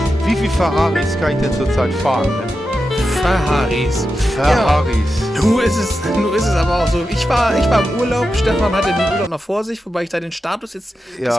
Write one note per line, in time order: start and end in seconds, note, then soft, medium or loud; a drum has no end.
0.05 0.29 D2 medium
0.05 kick soft
0.05 hi-hat pedal medium
0.05 ride medium
0.20 0.34 E4 medium
0.20 ride soft
0.30 0.53 C2 medium
0.30 0.46 G4 medium
0.30 kick soft
0.30 ride medium
0.44 0.68 E4 medium
0.44 snare soft
0.53 0.78 E2 medium
0.53 0.78 G3 soft
0.53 0.79 A#3 soft
0.53 0.79 D4 soft
0.53 0.79 E4 soft
0.53 0.79 A4 soft
0.53 kick soft
0.53 hi-hat pedal medium
0.53 ride medium
0.71 0.92 G4 medium
0.78 1.02 G2 medium
0.78 kick soft
0.78 ride medium
0.91 1.24 G3 medium
0.91 1.25 A#3 medium
0.91 1.25 D4 medium
0.91 1.25 F4 medium
0.91 1.01 F4 medium
0.91 1.25 A4 medium
1.02 1.26 F2 medium
1.02 kick soft
1.02 hi-hat pedal medium
1.02 ride medium
1.26 1.51 C3 medium
1.26 1.62 G3 medium
1.26 1.63 A#3 medium
1.26 1.63 D4 medium
1.26 1.63 E4 medium
1.26 1.63 A4 medium
1.41 snare medium
1.51 1.75 A2 medium
1.51 snare medium
1.51 hi-hat pedal medium
1.66 1.81 G#4 medium
1.66 kick medium
1.66 crash medium
1.75 1.99 F2 medium
1.75 1.88 G3 medium
1.75 1.89 C4 soft
1.75 1.89 D4 soft
1.75 1.89 D#4 medium
1.75 1.90 A4 medium
1.75 kick soft
1.80 1.92 A4 medium
1.93 2.05 A#4 medium
2.00 2.24 G2 medium
2.00 kick soft
2.00 hi-hat pedal medium
2.00 ride medium
2.04 2.16 C5 medium
2.14 2.24 G3 medium
2.14 2.24 C4 medium
2.14 2.24 D4 medium
2.14 2.24 D#4 medium
2.14 2.25 G4 medium
2.14 2.30 C#5 medium
2.14 ride soft
2.24 2.48 A2 medium
2.24 kick soft
2.24 ride medium
2.28 2.41 D5 medium
2.42 2.55 F4 medium
2.48 2.73 F2 medium
2.48 kick soft
2.48 hi-hat pedal medium
2.48 ride medium
2.54 2.68 A4 medium
2.66 2.79 C5 loud
2.73 2.97 C2 medium
2.73 kick soft
2.73 ride medium
2.78 2.89 B4 medium
2.90 3.04 A4 medium
2.97 3.21 B1 medium
2.97 3.11 F#3 soft
2.97 3.11 A3 soft
2.97 3.11 C4 soft
2.97 3.11 D#4 soft
2.97 3.12 G#4 medium
2.97 kick soft
2.97 hi-hat pedal medium
2.97 ride medium
3.02 3.15 G#4 medium
3.12 3.28 F#4 medium
3.12 ride soft
3.22 3.46 A1 medium
3.22 kick soft
3.22 ride medium
3.27 3.40 F4 medium
3.38 3.51 F#4 medium
3.46 3.70 B1 medium
3.46 3.59 F#3 medium
3.46 3.60 A3 medium
3.46 3.60 C4 medium
3.46 3.60 D#4 medium
3.46 3.60 F#4 medium
3.46 3.65 G#4 medium
3.46 kick soft
3.46 hi-hat pedal medium
3.46 ride medium
3.61 3.97 A#4 medium
3.61 ride soft
3.71 3.95 C2 medium
3.71 kick soft
3.71 snare soft
3.71 ride medium
3.85 kick medium
3.94 4.19 A#1 medium
3.94 4.08 G3 medium
3.94 4.08 A#3 medium
3.94 4.09 D4 medium
3.94 4.09 E4 medium
3.94 4.09 A4 medium
3.94 hi-hat pedal medium
3.94 ride medium
4.09 ride soft
4.19 4.33 A1 medium
4.19 4.49 G4 medium
4.19 kick soft
4.19 ride medium
4.43 4.57 C2 medium
4.43 4.56 G3 medium
4.43 4.57 A#3 medium
4.43 4.56 D4 medium
4.43 4.57 E4 medium
4.43 4.57 A4 medium
4.43 kick soft
4.43 hi-hat pedal medium
4.43 ride medium
4.47 4.84 C5 loud
4.58 ride soft
4.68 4.92 E2 medium
4.68 kick soft
4.68 ride medium
4.85 4.93 A#4 medium
4.92 5.16 D2 medium
4.92 kick soft
4.92 hi-hat pedal medium
4.92 ride medium
5.07 ride soft
5.17 5.41 A2 medium
5.17 5.46 G4 medium
5.17 kick soft
5.17 ride medium
5.41 5.55 G2 medium
5.41 5.66 G3 soft
5.41 5.66 C4 soft
5.41 5.66 C#4 soft
5.41 5.67 F4 soft
5.41 5.67 A4 soft
5.41 5.83 C5 loud
5.41 kick soft
5.41 hi-hat pedal medium
5.41 ride medium
5.55 muted upright bass stroke soft
5.65 5.89 F2 medium
5.65 kick soft
5.65 ride medium
5.81 5.91 A4 medium
5.90 6.13 E2 medium
5.90 kick soft
5.90 hi-hat pedal medium
5.90 ride medium
6.04 6.13 F3 medium
6.04 6.14 C4 medium
6.04 6.14 D4 medium
6.04 6.14 E4 medium
6.04 6.14 A4 medium
6.04 ride soft
6.14 6.38 D2 medium
6.14 6.45 C5 medium
6.14 kick soft
6.14 ride medium
6.38 6.62 C2 medium
6.38 kick soft
6.38 hi-hat pedal soft
6.38 ride medium
6.43 6.79 F5 loud
6.53 ride soft
6.62 6.86 G1 medium
6.62 kick soft
6.62 ride medium
6.79 6.88 E5 medium
6.87 7.00 A1 medium
6.87 kick soft
6.87 hi-hat pedal medium
6.87 ride medium
7.00 muted upright bass stroke soft
7.12 7.35 B1 loud
7.12 7.40 B4 medium
7.12 kick soft
7.12 ride medium
7.36 7.60 D2 medium
7.36 7.76 E5 loud
7.36 kick soft
7.36 hi-hat pedal medium
7.36 ride medium
7.49 7.82 G3 medium
7.49 7.83 A#3 medium
7.49 7.83 D4 medium
7.49 7.83 E4 medium
7.49 7.84 A4 medium
7.49 ride soft
7.60 7.84 C2 medium
7.60 kick soft
7.60 ride medium
7.77 7.83 D5 loud
7.84 8.09 A#1 medium
7.84 kick soft
7.84 hi-hat pedal soft
7.84 ride medium
7.99 ride medium
8.09 8.33 A1 medium
8.09 kick soft
8.22 8.30 F4 medium
8.28 8.38 G4 medium
8.33 8.43 C#2 medium
8.33 8.49 A4 loud
8.33 kick soft
8.33 hi-hat pedal medium
8.33 ride medium
8.43 8.50 A1 medium
8.47 8.58 G1 medium
8.47 8.57 F3 medium
8.47 8.57 C4 medium
8.47 8.57 D4 medium
8.47 8.58 E4 medium
8.47 8.58 A4 medium
8.47 8.62 A#4 medium
8.47 ride soft
8.59 8.72 D2 medium
8.59 8.72 B4 medium
8.59 kick soft
8.59 ride medium
8.72 8.87 D5 loud
8.72 muted upright bass stroke soft
8.82 9.06 F2 medium
8.82 8.98 G5 loud
8.82 kick soft
8.82 hi-hat pedal medium
8.82 ride medium
8.96 9.08 E5 loud
8.96 snare soft
8.96 ride soft
9.07 9.27 G2 loud
9.07 9.18 F5 medium
9.07 kick soft
9.07 ride medium
9.15 snare soft
9.23 snare soft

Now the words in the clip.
Wie viel Ferraris kann ich denn zurzeit fahren, ne? Ferraris. Ferraris. Nun ist es, nun ist es aber auch so. Ich war, ich war im Urlaub. Stefan hatte den Urlaub noch vor sich, wobei ich da den Status jetzt, das Ja,